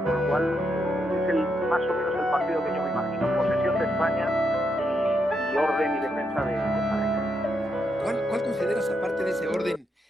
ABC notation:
X:1
M:3/4
L:1/16
Q:1/4=57
K:C#phr
V:1 name="Clarinet"
B2 c2 c2 B2 f e3 | d2 e2 e2 d2 a =g2 z | e4 c4 B3 A |]
V:2 name="Grand piano"
D,, A,, F, D F A F A F D F, A,, | =C,, =G,, A, D E =c A d A E D A, | C,, G,, G, C E B G B G E C G, |]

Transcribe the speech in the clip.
Con lo cual, eh, ese es el más o menos el partido que yo me imagino. Posesión de España y, orden y defensa de Costa Rica. ¿Cuál, ¿Cuál, consideras, aparte de ese orden